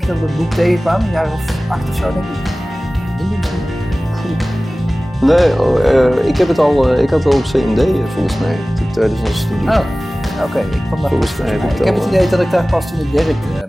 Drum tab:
HH |xxox-xoxxxox-xox|xxox-xoxxxox-xox|xxox-xoxxxox-xox|xxox-xoxxxox-xox|
CP |----x-------x---|----x-------x---|----x-------x---|----x-------x---|
SD |----o-------o---|----o-------o---|----o-------o---|----o-------o---|
BD |o---o---o---o---|o---o---o---o---|o---o---o---o---|o---o---o---o---|

HH |xxox-xoxxxox-xox|xxox-xoxxxox-xox|xxox-xoxxxox-xox|
CP |----x-------x---|----x-------x---|----x-------x---|
SD |----o-------o---|----o-------o---|----o-------o---|
BD |o---o---o---o---|o---o---o---o---|o---o---o---o---|